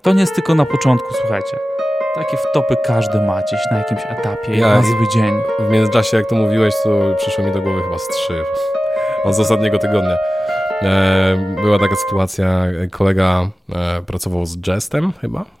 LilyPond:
\new Staff \with { instrumentName = "Harp" } { \time 4/4 \key bes \minor \tempo 4 = 138 bes'8 a'8 bes'8 c''8 r8 des''8 des''8 r8 | ees''8 c''8 des''8 ees''8 r8 f''8 ees''4 | f''8 a'8 a'8 bes'8 r8 c''8 c''8 r8 | des''8 bes'8 c''8 des''8 r8 ees''8 des''4 |
bes'8 a'8 bes'8 c''8 r8 des''8 des''8 r8 | ees''8 c''8 des''8 ees''8 r8 f''8 ees''4 | f''8 a'8 a'8 bes'8 r8 c''8 c''8 r8 | }